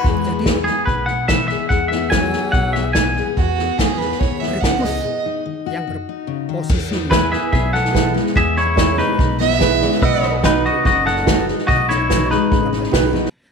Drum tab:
CC |----------------|----------------|----------------|----------------|
HH |----p-------p---|----p-------p---|----p-------p---|----------------|
SD |o-o-o-o-o-o-o-o-|o-o-o-o-o-o-o-o-|o-o-o-ooo-o-o-o-|----------------|
BD |o---o---o---o---|o---o---o---o---|o---o---o---o---|----------------|

CC |x---------------|----------------|----------------|----------------|
HH |----p-------p---|----p-------p---|----p-------p---|----p-------p---|
SD |o-o-o-o-o-ooo-oo|o-o-o-o-o-ooo-oo|o-o-o-o-o-ooo-oo|o-o-o-o-o-ooo-oo|
BD |o---o---o---o---|o---o---o---o---|o---o---o---o---|o---o---o---o---|